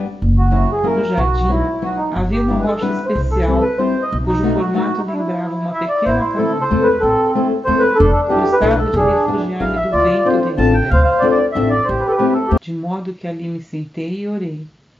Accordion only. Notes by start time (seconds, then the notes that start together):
0.38 F#4
0.72 G#4
0.86 A#4
1.17 F#4
1.50 E4
1.83 F#4
1.97 D#4
2.32 G4
2.60 B4
2.66 A4
2.81 B4
3.05 C5
3.31 A4
3.61 B4
3.78 C5
4.02 D#5
4.27 D#4
4.60 F#4
4.76 F#4
4.98 D#4
5.07 E4
5.14 D4
5.18 E4
5.74 E5
5.89 D5
6.05 E4 C5
6.20 C5
6.37 A4
6.61 C5
6.83 B4
7.00 C4 A4
7.65 C5
7.79 B4
7.95 D4 A4
8.13 A4
8.29 G4
8.52 B4
8.78 A4
8.96 D4 G#4
9.61 F5
9.76 E5
9.92 F4 D5
10.12 D5
10.26 C5
10.58 A5
10.74 G5
10.90 C5 F5
11.04 F5
11.20 D5
11.30 D5
11.52 E5
11.70 D5
11.85 C5
11.89 G4
12.00 B4
12.08 A4 B4
12.16 B4
12.33 A4
12.48 G4